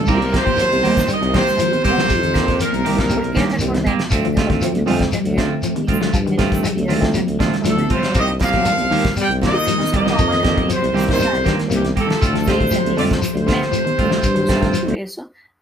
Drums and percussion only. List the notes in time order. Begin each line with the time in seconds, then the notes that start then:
0.03 low conga, shekere
0.08 kick, crash
0.22 closed hi-hat
0.32 kick, snare, closed hi-hat, high conga, shekere
0.47 kick, closed hi-hat, high conga
0.57 closed hi-hat, shekere
0.72 closed hi-hat, high conga
0.83 open hi-hat, low conga, shekere
0.97 kick, snare, closed hi-hat
1.08 closed hi-hat, shekere
1.23 closed hi-hat
1.33 kick, snare, closed hi-hat, high conga, shekere
1.47 snare, low conga
1.58 closed hi-hat, shekere
1.71 closed hi-hat, high conga
1.83 kick, closed hi-hat, high conga, low conga, shekere
1.99 snare
2.09 kick, closed hi-hat, shekere
2.23 closed hi-hat
2.34 kick, snare, closed hi-hat, high conga, shekere
2.48 kick, snare, closed hi-hat
2.59 closed hi-hat, shekere
2.73 closed hi-hat, high conga
2.85 open hi-hat, low conga, shekere
2.98 kick, snare, closed hi-hat
3.09 closed hi-hat, high conga, shekere
3.24 closed hi-hat
3.35 kick, snare, closed hi-hat, high conga, shekere
3.48 snare, closed hi-hat, low conga
3.59 closed hi-hat, shekere
3.73 snare, closed hi-hat, high conga
3.85 kick, closed hi-hat, high conga, low conga, shekere
3.99 snare, closed hi-hat
4.10 kick, closed hi-hat, shekere
4.25 closed hi-hat
4.36 kick, snare, closed hi-hat, high conga, shekere
4.50 kick, snare, closed hi-hat, high conga
4.61 closed hi-hat, shekere
4.75 closed hi-hat, high conga
4.86 open hi-hat, low conga, shekere
5.00 kick, snare, closed hi-hat
5.12 closed hi-hat, shekere
5.25 closed hi-hat
5.38 kick, snare, closed hi-hat, high conga, shekere
5.62 closed hi-hat, shekere
5.76 closed hi-hat, high conga
5.88 kick, closed hi-hat, low conga, shekere
6.01 snare
6.13 kick, closed hi-hat, shekere
6.27 closed hi-hat
6.39 kick, snare, closed hi-hat, high conga, shekere
6.52 kick, snare, closed hi-hat
6.64 closed hi-hat, shekere
6.77 closed hi-hat, high conga
6.88 open hi-hat, low conga, shekere
7.02 kick, snare, closed hi-hat
7.14 closed hi-hat, high conga, shekere
7.28 closed hi-hat
7.40 kick, snare, closed hi-hat, high conga, shekere
7.53 snare, closed hi-hat, low conga
7.64 snare, closed hi-hat, shekere
7.77 closed hi-hat, high conga
7.89 kick, closed hi-hat, high conga, low conga, shekere
8.03 snare, closed hi-hat
8.14 kick, closed hi-hat, shekere
8.28 closed hi-hat
8.40 kick, snare, closed hi-hat, high conga, shekere
8.52 kick, snare, closed hi-hat, high conga
8.65 closed hi-hat, shekere
8.78 closed hi-hat, high conga
8.91 open hi-hat, low conga, shekere
9.05 kick, snare, closed hi-hat
9.16 closed hi-hat, high conga, shekere
9.31 closed hi-hat
9.42 kick, snare, closed hi-hat, high conga, shekere
9.67 closed hi-hat, shekere
9.79 snare, closed hi-hat, high conga
9.92 kick, closed hi-hat, low conga, shekere
10.07 snare
10.18 kick, closed hi-hat, shekere
10.32 snare, closed hi-hat
10.43 kick, snare, closed hi-hat, high conga, shekere
10.56 kick, closed hi-hat, high conga
10.70 closed hi-hat, shekere
10.82 closed hi-hat, high conga
10.94 snare, open hi-hat, low conga, shekere
11.09 kick, snare, closed hi-hat
11.19 closed hi-hat, high conga, shekere
11.35 closed hi-hat
11.44 kick, snare, closed hi-hat, high conga, shekere
11.59 snare, closed hi-hat, low conga
11.70 closed hi-hat, shekere
11.85 snare, closed hi-hat, high conga
11.96 kick, closed hi-hat, low conga, shekere
12.10 snare, closed hi-hat
12.22 kick, closed hi-hat, shekere
12.35 snare, closed hi-hat
12.46 kick, snare, closed hi-hat, high conga, shekere
12.61 kick, closed hi-hat
12.71 closed hi-hat, shekere
12.85 closed hi-hat, high conga
12.96 open hi-hat, low conga, shekere
13.11 kick, snare, closed hi-hat
13.22 closed hi-hat, shekere
13.37 closed hi-hat
13.47 kick, snare, closed hi-hat, high conga, shekere
13.62 snare
13.72 closed hi-hat, shekere
13.87 closed hi-hat, high conga
13.98 kick, closed hi-hat, low conga, shekere
14.11 snare
14.23 kick, closed hi-hat, shekere
14.36 closed hi-hat
14.48 kick, snare, closed hi-hat, high conga, shekere
14.62 kick, snare, closed hi-hat, high conga
14.73 closed hi-hat, shekere
14.87 closed hi-hat, high conga